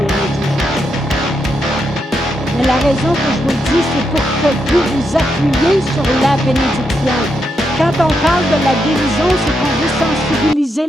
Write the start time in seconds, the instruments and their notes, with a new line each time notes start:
Already playing: pipe organ E3 C#4 G#4
0.09 picked electric bass C#1, distorted electric guitar C#2, kick, crash
0.26 picked electric bass C#1, distorted electric guitar C#2
0.43 picked electric bass C#1, distorted electric guitar C#2, crash
0.59 picked electric bass D1, distorted electric guitar D2, kick
0.77 picked electric bass C#1, distorted electric guitar C#2, snare, crash
0.94 picked electric bass C#1, distorted electric guitar C#2
1.10 picked electric bass C#1, distorted electric guitar C#2, kick, crash
1.28 picked electric bass C#1, distorted electric guitar C#2
1.44 picked electric bass C#1, distorted electric guitar C#2, kick, crash
1.61 picked electric bass D1, distorted electric guitar D2
1.79 picked electric bass C#1, distorted electric guitar C#2, crash
1.96 muted picked electric bass stroke, muted distorted electric guitar stroke
2.12 picked electric bass E1, distorted electric guitar E2, snare, crash
2.30 picked electric bass C#1, distorted electric guitar C#2
2.47 picked electric bass C#1, distorted electric guitar C#2, crash
2.63 picked electric bass G1, distorted electric guitar G2, kick
2.81 picked electric bass C#1, distorted electric guitar C#2, kick, crash
2.98 picked electric bass C#1, distorted electric guitar C#2
3.14 picked electric bass C#1, distorted electric guitar C#2, crash
3.33 picked electric bass C#1, distorted electric guitar C#2
3.48 picked electric bass C#1, distorted electric guitar C#2, snare, crash
3.66 picked electric bass E1, distorted electric guitar E2, kick
3.83 crash
3.99 picked electric bass C#1, distorted electric guitar C#2
4.16 picked electric bass C#1, distorted electric guitar C#2, kick, crash
4.51 picked electric bass C#1, distorted electric guitar C#2, crash
4.66 picked electric bass D1, distorted electric guitar D2, kick
4.70 distorted electric guitar D2
4.84 picked electric bass C#1, distorted electric guitar C#2, snare, crash
5.18 picked electric bass E1, distorted electric guitar E2, kick, crash
5.36 picked electric bass C#1, distorted electric guitar C#2
5.53 picked electric bass C#1, distorted electric guitar C#2, kick, crash
5.71 picked electric bass C#1, distorted electric guitar C#2
5.87 picked electric bass C#1, distorted electric guitar C#2, crash
6.04 picked electric bass D1, distorted electric guitar D2, kick
6.21 picked electric bass C#1, distorted electric guitar C#2, snare, crash
6.38 picked electric bass C#1, distorted electric guitar C#2
6.56 picked electric bass C#1, distorted electric guitar C#2, kick, crash
6.72 picked electric bass C#1, distorted electric guitar C#2
6.90 picked electric bass C#1, distorted electric guitar C#2, kick, crash
7.07 picked electric bass D1, distorted electric guitar D2
7.24 picked electric bass C#1, distorted electric guitar C#2, crash
7.42 muted distorted electric guitar stroke, muted picked electric bass stroke
7.58 picked electric bass E1, distorted electric guitar E2, snare, crash
7.76 picked electric bass C#1, distorted electric guitar C#2
7.92 picked electric bass C#1, distorted electric guitar C#2, crash
8.10 picked electric bass G1, distorted electric guitar G2, kick
8.27 picked electric bass F#1, distorted electric guitar F#2, kick, crash
8.61 picked electric bass A1, distorted electric guitar A2, crash
8.96 picked electric bass G#1, distorted electric guitar G#2, snare, crash
9.30 picked electric bass A1, distorted electric guitar A2, kick, crash
9.47 picked electric bass B1, distorted electric guitar B2, kick
9.64 picked electric bass C#1, distorted electric guitar C#2, crash
9.81 picked electric bass D1, distorted electric guitar D2
10.00 crash
10.31 picked electric bass G#1, distorted electric guitar G#2, snare
10.50 high tom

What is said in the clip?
est rendu aujourd'hui. Mais la raison que je vous le dis, c'est pour que vous vous appuyiez sur la bénédiction. Quand on parle de la guérison, c'est qu'on veut sensibiliser